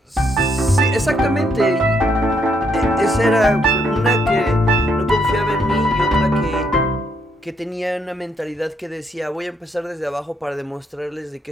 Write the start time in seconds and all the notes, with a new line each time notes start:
0.17 C2 G5
0.37 C2 C4 E4 G4 A5
0.58 C4 E4 G4
0.68 G2
0.78 C4 E4 G4 A5
0.99 C2
1.09 C4 E4 G4
1.18 G2 C4 E4 G4 G5
1.39 C4 E4 G4
1.50 C3
1.60 C4 E4 G4 E5
1.80 A1 E5
2.00 A1 C#4 E4 A4 G5
2.08 G5
2.15 G5
2.22 C#4 E4 A4 G5
2.30 E2 G5
2.37 G5
2.42 C#4 E4 A4 G5
2.53 G5
2.61 A1 G5
2.68 G5
2.73 C#4 E4 A4 G5
2.82 E2 C#4 E4 A4 G5
2.91 G5
2.98 G5
3.03 C#4 E4 A4 G5
3.14 A2
3.24 C#4 E4 B4
3.44 D2 G5
3.64 D2 D4 F4 A4 A5
3.84 D4 F4 A4
3.96 A1
4.06 D4 F4 A4 A5
4.26 D2 F5
4.37 D4 F4 A4
4.46 A1 D4 F4 A4
4.67 D4 F4 A4 A5
4.78 D2
4.88 D4 F4 A4
5.08 G1 B5
5.17 B5
5.25 G1 D4 B5
5.29 G4 B4 B5
5.40 B5
5.47 D4 G4 B4 B5
5.54 B5
5.60 D2 B5
5.70 D4 G4 B4 B5
5.78 B5
5.85 B5
5.91 G1 B5
6.00 D4 G4 B4 B5
6.07 D2 D4 G4 B5
6.12 B4 B5
6.32 D4 G4 B4
6.43 B1
6.53 D4 G4 B4
6.73 C2 E4 G4 C5 C6